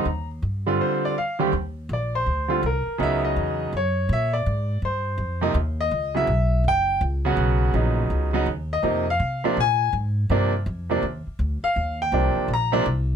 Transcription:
X:1
M:4/4
L:1/16
Q:"Swing" 1/4=164
K:Ablyd
V:1 name="Grand piano"
b2 z6 c2 d2 f3 z | z4 d2 c6 B4 | _f2 e6 _d4 f2 =d2- | d4 c6 z4 e2- |
e2 _f6 g4 z4 | z12 z2 ^d2- | ^d2 f6 a4 z4 | z12 z2 f2- |
f2 g6 b4 z4 |]
V:2 name="Grand piano" clef=bass
z6 [D,G,CF]6 z2 [E,,D,G,CG]2 | z8 z2 [D,G,CF]2 z4 | [_D,_G,_CE]8 z8 | z8 z2 [C,F,B,E]2 z4 |
z2 [_D,_G,_C_F]2 z8 z2 [D,G,C_G]2- | [_D,_G,_C_G]4 [^C,^F,=B,^D]6 [C,F,B,D]2 z4 | [C,F,B,E]2 z4 [C,F,B,D]2 z8 | [C,F,B,D]2 z4 [C,F,B,D]2 z8 |
z4 [C,F,B,D]4 z2 [C,F,B,D]2 z4 |]
V:3 name="Upright bass" clef=bass
E,,4 G,,4 z8 | E,,4 B,,,4 D,,4 C,,2 z2 | _D,,4 _F,,4 _G,,4 B,,4 | A,,4 G,,4 F,,4 E,,4 |
_D,,4 _C,,4 _G,,,4 D,,4 | =B,,,4 ^A,,,4 ^C,,4 ^D,,4 | F,,4 C,4 B,,4 A,,4 | G,,4 F,,4 E,,2 z2 D,,2 z2 |
E,,4 C,,2 z2 B,,,4 C,,4 |]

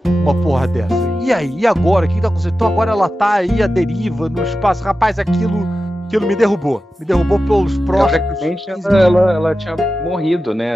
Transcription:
X:1
M:4/4
L:1/8
Q:1/4=69
K:Bbm
V:1 name="Nylon-string guitar"
F,2 [B,CF]2 F,2 [CF=A]2 | B,2 [FBd]2 F,2 [FBd]2 | [K:Db] D2 [Adf]2 A,2 [Adf]2 |]
V:2 name="Upright bass" clef=bass
F,,4 F,,4 | B,,,4 F,,4 | [K:Db] D,,4 A,,,4 |]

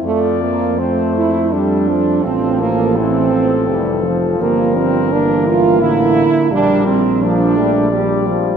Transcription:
X:1
M:3/4
L:1/8
Q:1/4=84
K:F
V:1 name="Flugelhorn"
d2 c2 A2 | A6 | B4- B z | B2 d4 |]
V:2 name="French horn section"
A, B, C E D2 | C B, C3 z | B, C D F E2 | D C D3 z |]
V:3 name="Euphonium" clef=bass
z2 A,2 G, F,- | F,2 E, F, E, F, | G,2 B,4 | G, z B, A, G,2 |]
V:4 name="Trombone section" clef=bass
F,2 A,2 G, F, | F,2 E, F, G, F,- | F,2 E,2 D,2 | G,2 F, G, G, F, |]
V:5 name="Tuba" clef=bass
F,,6 | A,,,4 F,,,2 | G,,,4 A,,, z | B,,,6 |]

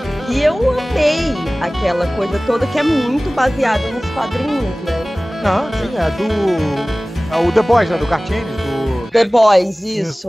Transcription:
X:1
M:4/4
L:1/8
Q:"Swing" 1/4=211
K:A
V:1 name="Tenor saxophone"
=G, =C ^G, z2 B,2 ^C | E F C E F B E F | A B F A2 z3 | z B c B A F A A |
z2 E C A, E C A, | A, z E C A, E C A, | A, z2 B,3 A, F, | A, F, A,2 A,2 z2 |]
V:2 name="Steel-string acoustic guitar"
[E,,B,,E,G,B,E] [E,G,B,E] [E,,B,,E,G,B,E] [E,G,B,E] [E,G,B,E] [E,G,B,E] [E,,B,,E,G,B,E] [E,G,B,E] | [E,,B,,E,G,B,E] [E,G,B,E] [E,,B,,E,G,B,E] [E,G,B,E] [E,G,B,E] [E,G,B,E] [E,,B,,E,G,B,E] [E,G,B,E] | [D,A,DF] [A,DF] [D,A,DF] [A,DF] [D,A,DF] [A,DF] [D,A,DF] [A,DF] | [A,,E,A,CE] [A,CE] [A,,E,A,CE] [A,CE] [E,A,CE] [A,CE] [A,,E,A,CE] [A,CE] |
[A,,E,A,CE] [A,CE] [A,,E,A,CE] [A,CE] [E,A,CE] [A,CE] [A,,E,A,CE] [A,CE] | [A,,E,A,CE] [A,CE] [A,,E,A,CE] [A,CE] [E,A,CE] [A,CE] [A,,E,A,CE] [A,CE] | [A,,E,A,CE] [A,CE] [A,,E,A,CE] [A,CE] [E,A,CE] [A,CE] [A,,E,A,CE] [A,CE] | [A,,E,A,CE] [A,CE] [A,,E,A,CE] [A,CE] [E,A,CE] [A,CE] [A,,E,A,CE] [CE] |]
V:3 name="Clean electric guitar" clef=bass
[E,,B,,]2 [E,,C,]2 [E,,B,,]2 [E,,C,]2 | [E,,B,,]2 [E,,C,]2 [E,,B,,]2 [E,,C,]2 | [D,A,]2 [D,B,]2 [D,A,]2 [D,B,]2 | [A,,E,]2 [A,,F,]2 [A,,E,]2 [A,,F,]2 |
[A,,E,]2 [A,,F,]2 [A,,E,]2 [A,,F,]2 | [A,,E,]2 [A,,F,]2 [A,,E,]2 [A,,F,]2 | [A,,E,]2 [A,,F,]2 [A,,E,]2 [A,,F,]2 | [A,,E,]2 [A,,F,]2 [A,,E,]2 [A,,F,]2 |]
V:4 name="Upright bass" clef=bass
E,,, z A,,, z B,,, z C,, z | E,,, z A,,, z B,,, z C,, z | D,, z =G,, z A,, z =G,,, z | A,,, z D,, z E,, z F,, z |
A,,, z D,, z E,, z F,, z | A,,, z D,, z E,, z F,, z | A,,, z D,, z E,, z F,, z | A,,, z D,, z E,, z C,, z |]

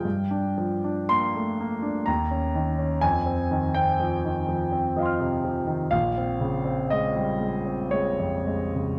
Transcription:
X:1
M:3/4
L:1/16
Q:1/4=61
K:Fm
V:1 name="Grand piano"
g4 c'4 b4 | a3 g4- g [efc'f']4 | [K:Bbdor] f4 e4 d4 |]
V:2 name="Grand piano" clef=bass
G,, =D F, D B, =A, B, D E,, _D E, D | F,, C E, C F, E, F, C F, C, F, E, | [K:Bbdor] B,,, C D, C A, G, A, C A, F,, A, D, |]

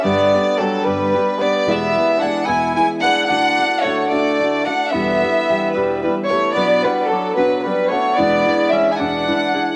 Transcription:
X:1
M:6/8
L:1/16
Q:3/8=74
K:Edor
V:1 name="Violin section"
d4 A2 B4 d2 | e4 f2 ^g2 g2 f2 | f4 c2 d4 f2 | e6 B2 B2 c2 |
d2 B2 A2 B2 B2 c2 | d4 e3/2 ^g/2 f6 |]
V:2 name="Harp"
G2 B2 g2 d'2 G2 B2 | E2 B2 ^g2 e'2 E2 B2 | D2 A2 f2 d'2 D2 A2 | E2 B2 g2 e'2 E2 B2 |
B2 f2 d'2 b'2 B2 f2 | E2 ^G2 e2 d'2 E2 G2 |]
V:3 name="Nylon-string guitar"
[G,,D,G,B,DG]2 [G,B,DG]2 [G,B,DG]2 [G,,D,G,B,DG]2 [G,B,DG]2 [G,B,DG]2 | [E,,B,,E,^G,B,^G]2 [E,G,B,G]2 [E,G,B,G]2 [E,,B,,E,G,B,G]2 [E,G,B,G]2 [E,G,B,G]2 | [D,A,DF]2 [A,DF]2 [D,A,DF]2 [D,A,DF]2 [D,A,DF]2 [A,DF]2 | [E,,B,,E,G,B,G]2 [E,G,B,G]2 [E,G,B,G]2 [E,,B,,E,G,B,G]2 [E,G,B,G]2 [E,G,B,G]2 |
[B,,F,B,DF]2 [B,DF]2 [F,B,DF]2 [B,,F,B,DF]2 [F,B,DF]2 [B,DF]2 | [E,,B,,E,^G,DE]2 [E,G,DE]2 [E,G,DE]2 [E,,B,,E,G,DE]2 [E,G,DE]2 [E,G,DE]2 |]
V:4 name="Trumpet"
B,4 F,2 G,4 B,2 | B,4 D2 E2 E2 D2 | D4 A,2 A,4 D2 | B,6 G,2 G,2 A,2 |
B,2 G,2 F,2 F,2 G,2 A,2 | B,4 C3/2 E/2 D6 |]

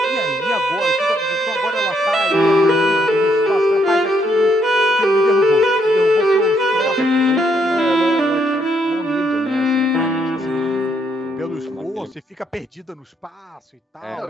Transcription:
X:1
M:3/4
L:1/16
Q:1/4=77
K:C
V:1 name="Viola"
c2 B2 c d c2 B c d e | [E,G]2 B2 A2 G2 F G A2 | B2 G2 A B A2 G A B c | C2 F2 E2 D2 E2 D2 |
C2 E,2 C,4 z4 |]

